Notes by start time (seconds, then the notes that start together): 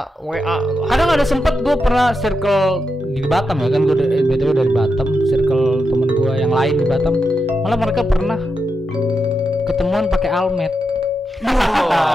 0.33 G2 A4
0.40 A4
0.47 A4
0.54 D3 A4
0.61 A4
0.68 A4
0.77 A4
0.82 G4 A4
0.92 A4
0.99 A4
1.07 D3 B4
1.14 B4
1.21 B4
1.28 B3 B4
1.36 B4
1.43 B4
1.50 B4
1.55 G4 B4
1.65 B4
1.72 B4
1.80 G2 E5
2.04 D3
2.16 D5
2.23 D5
2.27 G4 D5
2.39 D5
2.46 D5
2.53 D3 D5
2.60 D5
2.68 D5
2.75 B3 D5
2.82 D5
2.88 B4
3.00 G4
3.23 A2 A4
3.47 E3
3.60 G4
3.67 G4
3.71 E4 G4
3.82 G4
3.89 G4
3.96 E3 G4
4.04 G4
4.11 G4
4.18 C4 G4
4.25 G4
4.33 G4
4.41 E4 G4
4.47 G4
4.56 G4
4.63 G2 G4
4.70 G4
4.77 G4
4.85 G4
4.91 D3 G4
4.99 G4
5.06 G4
5.14 E4 G4
5.21 G4
5.29 G4
5.35 D3 G4
5.44 G4
5.51 G4
5.58 B3 G4
5.66 G4
5.73 G4
5.80 G4
5.86 E4 G4
5.95 G4
6.03 G4
6.09 A2 A4
6.17 A4
6.23 A4
6.30 E3 A4
6.38 A4
6.45 A4
6.51 A4
6.56 F#4 A4
6.64 A4
6.70 A4
6.79 E3 B4
6.86 B4
6.93 B4
7.00 C#4 B4
7.07 B4
7.14 B4
7.23 F#4 B4
7.30 B4
7.38 B4
7.49 A2 E5
7.73 E3
7.85 C#5
7.97 F#4
8.21 E3 B4
8.45 C#4
8.57 A4
8.69 F#4
8.89 A2 B3 G4
8.94 C#5
9.02 C#5
9.10 C#5
9.17 C#5
9.24 C#5
9.31 C#5
9.39 C#5
9.46 C#5
9.53 C#5
9.60 C#5
9.68 C#5
9.74 C#5
9.82 C#5
9.89 C#5
9.96 C#5
10.04 C#5
10.11 C#5
10.18 C#5
10.26 C#5
10.34 C#5
10.41 C#5
10.49 C#5
10.58 C#5
10.65 C#5
10.73 C#5
10.81 C#5
10.89 C#5
10.96 C#5
11.03 C#5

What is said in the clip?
WA. Kadang ada sempet gue pernah circle di Batam ya kan gue btw dari Batam, circle temen gue yang lain di Batam, malah mereka pernah ketemuan pakai almet.